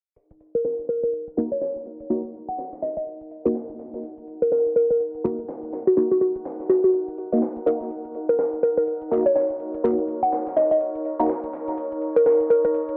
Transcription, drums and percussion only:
0.16 closed hi-hat
0.31 closed hi-hat
0.40 closed hi-hat
0.55 closed hi-hat
0.65 snare, closed hi-hat
0.79 closed hi-hat
0.89 closed hi-hat
1.03 closed hi-hat
1.13 closed hi-hat
1.27 closed hi-hat
1.37 closed hi-hat
1.52 closed hi-hat
1.61 snare, closed hi-hat
1.76 closed hi-hat
1.86 closed hi-hat
2.00 closed hi-hat
2.10 closed hi-hat
2.24 closed hi-hat
2.34 closed hi-hat
2.48 closed hi-hat
2.58 snare, closed hi-hat
2.73 snare, closed hi-hat
2.82 snare, closed hi-hat
2.97 closed hi-hat
3.07 closed hi-hat
3.21 closed hi-hat
3.31 open hi-hat
3.45 snare, closed hi-hat
3.55 snare, closed hi-hat
3.69 closed hi-hat
3.79 snare, closed hi-hat
3.94 snare, closed hi-hat
4.03 closed hi-hat
4.18 closed hi-hat
4.27 closed hi-hat
4.42 closed hi-hat
4.52 snare, closed hi-hat
4.66 closed hi-hat
4.76 closed hi-hat
4.90 closed hi-hat
5.00 closed hi-hat
5.15 closed hi-hat
5.24 closed hi-hat
5.39 closed hi-hat
5.48 snare, closed hi-hat
5.63 closed hi-hat
5.73 snare, closed hi-hat
5.87 closed hi-hat
5.97 closed hi-hat
6.11 closed hi-hat
6.21 closed hi-hat
6.35 closed hi-hat
6.45 snare, closed hi-hat
6.60 snare, closed hi-hat
6.69 snare, closed hi-hat
6.84 closed hi-hat
6.94 closed hi-hat
7.08 closed hi-hat
7.18 open hi-hat
7.32 snare, closed hi-hat
7.42 snare, closed hi-hat
7.56 closed hi-hat
7.66 snare, closed hi-hat
7.81 snare, closed hi-hat
7.90 closed hi-hat
8.05 closed hi-hat
8.15 closed hi-hat
8.29 closed hi-hat
8.39 snare, closed hi-hat
8.53 closed hi-hat
8.63 closed hi-hat
8.77 closed hi-hat
8.87 closed hi-hat
9.02 closed hi-hat
9.11 closed hi-hat
9.26 closed hi-hat
9.36 snare, closed hi-hat
9.50 closed hi-hat
9.60 closed hi-hat
9.74 closed hi-hat
9.84 closed hi-hat
9.98 closed hi-hat
10.08 closed hi-hat
10.23 closed hi-hat
10.32 snare, closed hi-hat
10.47 snare, closed hi-hat
10.56 snare, closed hi-hat
10.71 closed hi-hat
10.81 closed hi-hat
10.95 closed hi-hat
11.05 open hi-hat
11.19 snare, closed hi-hat
11.29 snare, closed hi-hat
11.44 closed hi-hat
11.53 snare, closed hi-hat
11.68 snare, closed hi-hat
11.78 closed hi-hat
11.92 closed hi-hat
12.02 closed hi-hat
12.16 closed hi-hat
12.26 snare, closed hi-hat
12.40 closed hi-hat
12.50 closed hi-hat
12.65 closed hi-hat
12.74 closed hi-hat
12.89 closed hi-hat

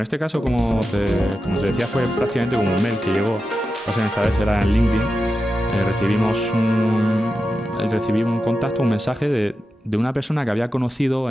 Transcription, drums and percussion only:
0.34 kick, closed hi-hat
0.47 cross-stick, closed hi-hat, high conga
0.59 open hi-hat
0.71 closed hi-hat
0.83 kick, snare, closed hi-hat, mid tom, high conga
0.95 closed hi-hat
1.07 snare, open hi-hat
1.20 closed hi-hat, high conga
1.32 kick, closed hi-hat
1.44 closed hi-hat
1.56 open hi-hat
1.68 closed hi-hat, high conga
1.80 kick, snare, closed hi-hat
1.93 closed hi-hat
2.05 cross-stick, open hi-hat, high conga
2.29 kick, closed hi-hat
2.42 cross-stick, closed hi-hat, high conga
2.54 open hi-hat
2.66 closed hi-hat
2.78 kick, snare, closed hi-hat, mid tom, high conga
2.90 closed hi-hat
3.02 open hi-hat
3.15 closed hi-hat, high conga
3.27 kick, closed hi-hat
3.39 closed hi-hat
3.51 snare, open hi-hat
3.64 closed hi-hat, high conga
3.76 kick, snare, closed hi-hat
3.88 kick, cross-stick, closed hi-hat, mid tom
4.00 cross-stick, open hi-hat, high conga
4.12 closed hi-hat
4.24 kick, snare
4.61 kick, crash

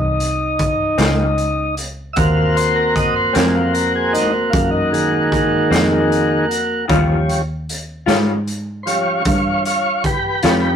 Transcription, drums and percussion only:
0.20 closed hi-hat
0.59 kick, closed hi-hat
0.98 snare, closed hi-hat
1.38 closed hi-hat
1.77 closed hi-hat
2.16 kick, closed hi-hat
2.57 closed hi-hat
2.96 kick, closed hi-hat
3.35 snare, closed hi-hat
3.75 closed hi-hat
4.15 snare, closed hi-hat
4.53 kick, closed hi-hat
4.94 closed hi-hat
5.32 kick, closed hi-hat
5.72 snare, closed hi-hat
6.12 closed hi-hat
6.51 closed hi-hat
6.90 kick, closed hi-hat
7.29 closed hi-hat
7.69 closed hi-hat
8.08 snare, closed hi-hat
8.47 closed hi-hat
8.87 closed hi-hat
9.25 kick, closed hi-hat
9.65 closed hi-hat
10.04 kick, closed hi-hat
10.43 snare, closed hi-hat

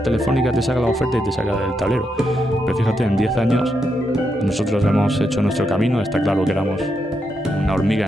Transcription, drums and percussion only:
0.21 kendang slap
0.53 kendang slap, kendang high
0.70 kendang slap
1.03 kendang slap
1.20 kendang slap
1.54 kendang slap, kendang low
1.70 kendang slap
1.87 kendang low
2.19 kendang high, kendang low
2.52 kendang slap, kendang low
2.85 kendang slap
3.18 kendang high, kendang low
3.35 kendang slap
3.50 kendang high
3.66 kendang slap
3.82 kendang slap, kendang high
4.15 kendang slap, kendang high, kendang low
4.32 kendang slap
4.48 kendang low
4.65 kendang slap
4.82 kendang low
5.15 kendang slap, kendang low
5.47 kendang slap
5.81 kendang slap, kendang high
5.98 kendang slap
6.30 kendang slap
6.47 kendang slap, kendang high
6.80 kendang slap, kendang low
6.96 kendang slap
7.12 kendang slap, kendang low
7.29 kendang slap
7.45 kendang high, kendang low
7.78 kendang slap, kendang high, kendang low

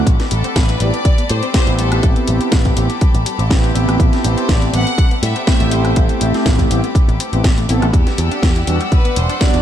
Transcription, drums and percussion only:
0.07 kick, closed hi-hat
0.20 snare, closed hi-hat
0.31 open hi-hat
0.44 closed hi-hat
0.56 kick, snare, closed hi-hat
0.69 closed hi-hat
0.80 open hi-hat
0.94 closed hi-hat
1.05 kick, closed hi-hat
1.18 closed hi-hat
1.29 open hi-hat
1.43 closed hi-hat
1.54 kick, snare, closed hi-hat
1.67 closed hi-hat
1.79 open hi-hat
1.92 cross-stick, closed hi-hat
2.03 kick, closed hi-hat
2.16 closed hi-hat
2.27 open hi-hat
2.41 closed hi-hat
2.52 kick, snare, closed hi-hat
2.65 kick, closed hi-hat
2.77 open hi-hat
2.90 closed hi-hat
3.01 kick, closed hi-hat
3.15 closed hi-hat
3.26 open hi-hat
3.39 closed hi-hat
3.51 kick, snare, closed hi-hat
3.64 closed hi-hat
3.75 open hi-hat
3.89 cross-stick, closed hi-hat
4.00 kick, closed hi-hat
4.13 snare, closed hi-hat
4.25 open hi-hat
4.38 closed hi-hat
4.49 kick, snare, closed hi-hat
4.62 closed hi-hat
4.74 open hi-hat
4.87 closed hi-hat
4.98 kick, closed hi-hat
5.11 closed hi-hat
5.23 open hi-hat
5.36 closed hi-hat
5.47 kick, snare, closed hi-hat
5.60 closed hi-hat
5.71 open hi-hat
5.85 cross-stick, closed hi-hat
5.96 kick, closed hi-hat
6.09 closed hi-hat
6.21 open hi-hat
6.34 snare, closed hi-hat
6.46 kick, snare, closed hi-hat
6.59 kick, closed hi-hat
6.71 open hi-hat
6.84 closed hi-hat
6.95 kick, closed hi-hat
7.09 closed hi-hat
7.20 open hi-hat
7.33 closed hi-hat
7.44 kick, snare, closed hi-hat
7.58 closed hi-hat
7.69 open hi-hat
7.82 cross-stick, closed hi-hat
7.93 kick, closed hi-hat
8.07 snare, closed hi-hat
8.18 open hi-hat
8.32 closed hi-hat
8.43 kick, snare, closed hi-hat
8.56 closed hi-hat
8.67 open hi-hat
8.81 closed hi-hat
8.92 kick, closed hi-hat
9.05 closed hi-hat
9.16 open hi-hat
9.30 closed hi-hat
9.41 kick, snare, closed hi-hat
9.54 closed hi-hat

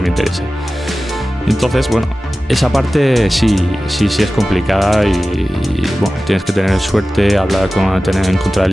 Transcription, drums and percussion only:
0.06 kick
0.17 shaker
0.26 closed hi-hat
0.68 closed hi-hat
0.89 snare, shaker
1.09 closed hi-hat
1.51 open hi-hat
1.62 shaker
1.71 kick
1.82 shaker
1.92 closed hi-hat
2.03 kick
2.33 kick, closed hi-hat
2.54 snare
2.75 closed hi-hat
2.86 snare
3.16 open hi-hat, shaker
3.37 kick
3.48 shaker
3.58 closed hi-hat
3.99 closed hi-hat
4.20 snare, shaker
4.40 closed hi-hat
4.82 open hi-hat
4.93 shaker
5.02 kick
5.13 shaker
5.23 closed hi-hat
5.34 kick
5.64 kick, closed hi-hat
5.85 snare
6.06 closed hi-hat
6.17 snare
6.47 open hi-hat, shaker
6.68 kick, crash
6.79 shaker
6.89 closed hi-hat
7.30 closed hi-hat
7.51 snare, shaker
7.71 closed hi-hat
8.13 open hi-hat
8.24 shaker
8.33 kick
8.44 shaker
8.54 closed hi-hat
8.65 kick

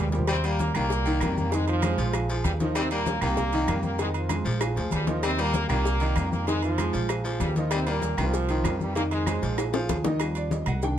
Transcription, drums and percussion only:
0.08 cowbell, low conga
0.13 low timbale, maracas
0.19 low conga
0.27 cowbell, high conga, low agogo, claves, maracas
0.44 high conga, low agogo, maracas
0.59 cowbell, high conga, maracas
0.74 high conga, low conga, low agogo, claves, maracas
0.90 cowbell, high conga, maracas
1.05 high conga, low agogo, maracas
1.21 cowbell, high conga, low agogo, claves, maracas
1.38 high conga, maracas
1.52 cowbell, low agogo, maracas
1.68 high conga, low agogo, maracas
1.82 cowbell, high conga, low agogo, claves, maracas
1.98 cowbell, maracas
2.13 cowbell, high conga, low agogo, claves, maracas
2.30 cowbell, high conga, maracas
2.44 cowbell, high conga, low agogo, maracas
2.60 cowbell, high conga, maracas
2.75 cowbell, high conga, low agogo, claves, maracas
2.91 high conga, low agogo, maracas
3.06 cowbell, high conga, maracas
3.21 high conga, low conga, low agogo, claves, maracas
3.37 cowbell, high conga, low conga, maracas
3.52 high conga, low agogo, maracas
3.68 cowbell, high conga, low agogo, claves, maracas
3.83 high conga, maracas
3.99 cowbell, high conga, low agogo, maracas
4.14 high conga, low agogo, maracas
4.29 cowbell, high conga, low agogo, claves, maracas
4.46 cowbell, high conga, maracas
4.61 cowbell, high conga, high timbale, low agogo, claves, maracas
4.76 cowbell, high conga, maracas
4.91 cowbell, high conga, low timbale, low agogo, maracas
5.07 cowbell, high conga, low timbale, maracas
5.23 cowbell, low agogo, claves, maracas
5.39 high conga, low agogo, maracas
5.54 cowbell, high conga, maracas
5.70 high conga, low conga, low agogo, claves, maracas
5.85 cowbell, high conga, maracas
6.00 high conga, low agogo, maracas
6.16 cowbell, high conga, low agogo, claves, maracas
6.32 high conga, maracas
6.47 cowbell, high conga, low agogo, maracas
6.62 high conga, low agogo, maracas
6.78 cowbell, high conga, low agogo, claves, maracas
6.94 cowbell, high conga, maracas
7.09 cowbell, high conga, low agogo, claves, maracas
7.25 cowbell, high conga, maracas
7.40 cowbell, high conga, low agogo, maracas
7.55 cowbell, high conga, maracas
7.71 cowbell, high conga, low agogo, claves, maracas
7.87 high conga, low agogo, maracas
8.02 cowbell, high conga, maracas
8.18 high conga, low conga, low agogo, claves, maracas
8.34 cowbell, high conga, maracas
8.49 high conga, low agogo, maracas
8.64 cowbell, high conga, low timbale, low agogo, claves, maracas
8.80 high conga, maracas
8.95 cowbell, high conga, low agogo, maracas
9.11 high conga, low agogo, maracas
9.26 cowbell, high conga, low agogo, claves, maracas
9.43 cowbell, high conga, maracas
9.58 cowbell, high conga, high timbale, low agogo, claves, maracas
9.74 cowbell, high bongo, high conga, high timbale, maracas
9.89 cowbell, high bongo, high conga, low timbale, low agogo, maracas
10.04 cowbell, low bongo, high conga, low timbale, maracas
10.20 cowbell, high conga, low agogo, claves, maracas
10.35 high conga, low agogo, maracas
10.51 cowbell, high conga, maracas
10.66 high conga, low conga, low agogo, claves, maracas
10.82 cowbell, high conga, maracas

